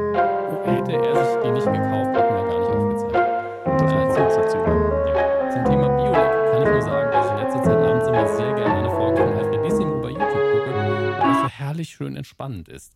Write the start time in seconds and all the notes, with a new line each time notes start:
Already playing: G#3
0.16 G3 F4 C5 F5
0.66 C2 F3
0.92 A#3
1.15 F4 C5 F5
1.42 G#3
1.66 G#1 G#2 C4
2.16 A#3 F4 C5 F5
2.66 G#2
3.15 F4 C5 F5
3.66 D#2 C4
4.16 A3 F#4 D#5 G#5
4.66 D#2 G#3
4.91 C#4
5.16 F#4 D#5 G#5
5.41 C4
5.66 C#2 B3
6.15 A3 E4 E5 G#5
6.65 D#2 G#3
6.90 C#4
7.15 F#4 C5 G#5
7.41 C4
7.66 E1 E2 A3
8.15 G#3 E4 C#5 G#5
8.67 F#1 F#2 F#3 D#4 C#5 A5
8.93 E3
9.17 G#1 G#2 D#3 F#4 C5 G#5
9.69 C#2 D#3
10.21 C#3 G#4 C#5 G#5
10.73 G#2 F#4
11.23 C#4 E4 C#5 G#5